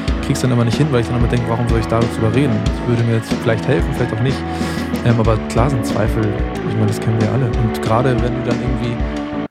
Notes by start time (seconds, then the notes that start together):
Already playing: E2 B2 E3 A3 C#4 F#4
0.07 E2, kick, ride
0.38 E3 C#4, ride
0.72 E2 E4, snare, ride
0.98 E2
1.05 F#4, ride
1.21 E2, kick
1.37 C#4, ride
1.59 B2
1.69 E2 F#4, kick, ride
2.01 C#4, snare, ride
2.18 E2 E3
2.34 A3, ride
2.50 snare
2.66 E2, kick, ride
2.81 E3
2.98 C#4, ride
3.31 E2 E4, snare, ride
3.42 E2
3.63 F#4, ride
3.79 E2, kick
3.96 C#4, snare
4.02 B2
4.28 E2 F#4, snare
4.61 E3 C#4, snare
4.77 E2, snare
4.93 A3, snare
5.09 snare
5.24 D2 D3 A3 D4 F#4, kick, ride
5.57 D3 A3 C#4 D4 F#4, kick, ride
5.89 B1 D3 A3 D4 F#4, snare, ride
6.06 A3 D4 F#4, kick
6.22 D3 A3 D4 F#4, ride
6.38 A3 D4 F#4, kick
6.54 A1 A2 E3 G3 C#4 G4, ride
6.58 F#4 G4
6.69 G4
6.74 G3 C#4
6.88 E3 G3 C#4 F#4 G4, ride
7.05 G1
7.20 A2 E3 G3 C#4 G4, snare, ride
7.37 muted overdriven electric guitar stroke
7.53 D2 D3 A3 D4 F#4, kick, ride
7.69 A3 D4 F#4
7.85 D3 A3 D4 E4 F#4, ride
7.92 D4
7.99 E4
8.18 D2 D3 A3 D4 F#4, kick, ride
8.50 D3 A3 D4 F#4, snare, ride
8.67 A3 D4 F#4, kick
8.83 D2 D3 A3 D4 F#4, ride
8.99 A3 D4 F#4, kick
9.16 ride
9.32 A1 A3 D4 F#4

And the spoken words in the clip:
Krieg's dann immer nicht hin, weil ich dann immer denke, warum soll ich darüber reden? Das würde mir jetzt vielleicht helfen, vielleicht auch nicht. Ähm, aber klar sind Zweifel, ich meine, das kennen wir alle. Und gerade wenn du dann irgendwie